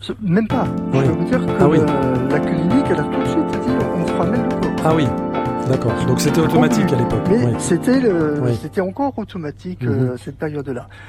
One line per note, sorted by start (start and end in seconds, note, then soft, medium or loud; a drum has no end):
0.50 0.84 F3 medium
0.50 7.07 F3 medium
0.50 0.84 A3 medium
0.50 4.87 C4 medium
0.50 0.84 C4 medium
0.50 0.84 D4 medium
0.50 2.68 A4 medium
0.50 0.84 A4 medium
0.50 9.27 D5 medium
0.50 cajon bass loud
0.65 cajon bass loud
0.77 cajon slap medium
0.77 high conga medium
0.92 1.36 F3 medium
0.92 1.36 A3 medium
0.92 1.36 C4 medium
0.92 1.36 D4 medium
0.92 1.36 F4 medium
0.92 cajon slap soft
1.05 cajon bass loud
1.21 cajon slap soft
1.33 cajon slap medium
1.33 low conga medium
1.48 1.80 F3 medium
1.48 1.80 A3 medium
1.48 1.81 C4 medium
1.48 1.81 D4 medium
1.48 1.81 A4 medium
1.48 cajon bass medium
1.60 cajon bass loud
1.60 low conga medium
1.76 cajon slap soft
1.88 2.21 F3 medium
1.88 2.21 A3 medium
1.88 2.22 C4 medium
1.88 2.22 D4 medium
1.88 2.22 A4 medium
1.88 cajon slap loud
1.88 high conga medium
2.03 cajon bass medium
2.15 cajon bass medium
2.30 2.63 F3 medium
2.30 2.63 A3 medium
2.30 2.63 C4 medium
2.30 2.63 D4 medium
2.30 2.64 F4 medium
2.30 cajon slap medium
2.43 cajon slap medium
2.43 high conga medium
2.58 cajon slap soft
2.58 high conga medium
2.70 3.04 F3 medium
2.70 3.04 A3 medium
2.70 3.04 C4 medium
2.70 3.04 D4 medium
2.70 4.88 G4 medium
2.70 3.05 A4 medium
2.70 cajon bass loud
2.85 cajon bass loud
2.98 cajon slap soft
2.98 high conga medium
3.12 3.56 F3 medium
3.12 3.56 A3 medium
3.12 3.56 C4 medium
3.12 3.56 D4 medium
3.12 3.19 G#4 medium
3.12 cajon slap soft
3.21 3.60 A4 medium
3.25 cajon bass loud
3.41 cajon slap soft
3.53 cajon slap medium
3.53 low conga medium
3.68 4.00 F3 medium
3.68 4.01 A3 medium
3.68 4.01 C4 medium
3.68 4.01 D4 medium
3.68 4.01 C5 medium
3.68 cajon bass medium
3.80 cajon bass loud
3.80 low conga medium
3.96 cajon slap soft
4.08 4.41 F3 medium
4.08 4.42 A3 medium
4.08 4.42 C4 medium
4.08 4.42 D4 medium
4.08 4.42 A4 medium
4.08 cajon slap loud
4.08 high conga medium
4.23 cajon bass medium
4.35 4.62 D5 medium
4.35 4.62 G5 medium
4.35 cajon bass medium
4.51 cajon slap medium
4.63 4.78 D5 medium
4.63 4.78 A5 medium
4.63 cajon slap loud
4.63 high conga medium
4.78 5.05 C5 medium
4.78 5.05 F5 medium
4.78 cajon slap medium
4.78 high conga medium
4.90 5.24 F3 medium
4.90 7.09 A#3 medium
4.90 5.24 A#3 medium
4.90 5.24 C4 medium
4.90 5.25 D4 medium
4.90 5.25 A4 medium
4.90 7.09 A5 medium
4.90 cajon bass loud
5.05 cajon bass loud
5.18 cajon slap medium
5.18 high conga medium
5.33 5.76 F3 medium
5.33 5.76 A#3 medium
5.33 5.76 C4 medium
5.33 5.77 D4 medium
5.33 5.77 A4 medium
5.33 cajon slap soft
5.45 cajon bass loud
5.61 cajon slap soft
5.73 cajon slap medium
5.73 low conga medium
5.88 6.21 F3 medium
5.88 6.21 A#3 medium
5.88 6.21 C4 medium
5.88 6.21 D4 medium
5.88 6.21 C5 medium
5.88 cajon bass medium
6.01 cajon bass loud
6.01 low conga medium
6.16 cajon slap soft
6.28 6.62 F3 medium
6.28 6.62 A#3 medium
6.28 6.62 C4 medium
6.28 6.62 D4 medium
6.28 6.62 A#4 medium
6.28 cajon slap loud
6.28 high conga medium
6.43 cajon bass medium
6.56 cajon bass medium
6.71 7.03 F3 medium
6.71 7.03 A#3 medium
6.71 7.04 C4 medium
6.71 7.04 D4 medium
6.71 7.04 A4 loud
6.71 cajon slap medium
6.83 cajon slap medium
6.83 high conga medium
6.98 cajon slap soft
6.98 high conga medium
7.11 9.29 D#3 medium
7.11 7.44 D#3 medium
7.11 7.44 A#3 medium
7.11 9.29 C4 medium
7.11 7.45 C4 medium
7.11 7.45 D4 medium
7.11 7.45 G4 medium
7.11 9.29 A#4 medium
7.11 cajon bass loud
7.25 cajon bass loud
7.38 cajon slap medium
7.38 high conga medium
7.53 7.96 D#3 medium
7.53 7.96 A#3 medium
7.53 7.97 C4 medium
7.53 7.97 D4 medium
7.53 7.97 F4 medium
7.53 cajon slap soft
7.66 cajon bass loud
7.81 cajon slap soft
7.93 cajon slap medium
7.93 low conga medium
8.09 8.41 D#3 medium
8.09 8.41 A#3 medium
8.09 8.41 C4 medium
8.09 8.42 D4 medium
8.09 8.42 G4 medium
8.09 cajon slap soft
8.21 cajon bass loud
8.21 cajon slap medium
8.21 low conga medium
8.36 cajon slap medium
8.48 8.82 D#3 medium
8.48 8.82 A#3 medium
8.48 8.82 C4 medium
8.48 8.82 D4 medium
8.48 8.83 G4 medium
8.48 cajon slap medium
8.48 high conga medium
8.63 cajon slap medium
8.76 cajon bass medium
8.76 cajon slap medium
8.91 9.23 D#3 medium
8.91 9.24 A#3 medium
8.91 9.24 C4 medium
8.91 9.24 D4 medium
8.91 9.24 G4 loud
8.91 cajon slap medium
9.03 cajon slap loud
9.03 high conga medium
9.18 cajon slap medium
9.18 high conga medium